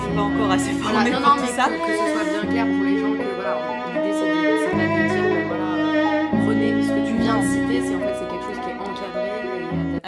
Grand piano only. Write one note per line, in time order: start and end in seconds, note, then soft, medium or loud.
0.00 0.11 B0 soft
0.00 0.11 B1 soft
0.00 0.11 D#3 soft
0.00 0.11 F#3 soft
0.00 0.11 B3 soft
0.08 2.39 E2 soft
0.36 0.78 B2 soft
0.63 1.04 E4 soft
0.89 1.30 G#4 soft
1.15 1.56 B4 soft
1.40 1.82 E5 soft
1.67 2.07 B4 soft
1.93 2.33 G#4 soft
2.17 2.43 E4 soft
2.43 4.68 F#2 medium
2.69 3.09 F#3 soft
2.94 3.34 A4 soft
3.19 3.59 B4 soft
3.44 3.85 D#5 soft
3.69 4.10 A5 soft
3.95 4.36 D#5 soft
4.21 4.62 B4 soft
4.47 4.72 A4 soft
4.72 6.28 G#1 medium
4.98 5.40 G#2 soft
5.24 5.66 G#4 soft
5.51 5.93 B4 soft
5.78 6.21 E5 soft
6.05 6.32 G#5 soft
6.32 7.14 A1 medium
6.60 7.05 G#4 soft
6.88 7.13 C#5 soft
6.88 7.13 E5 soft
7.17 9.66 B1 soft
7.44 7.89 F#2 soft
7.73 8.18 F#4 soft
8.01 8.46 D#5 soft
8.30 8.74 B5 soft
8.57 9.03 F#5 soft
8.86 9.31 B5 soft
9.14 9.59 D#5 soft
9.44 9.71 F#4 soft
9.71 9.98 E2 soft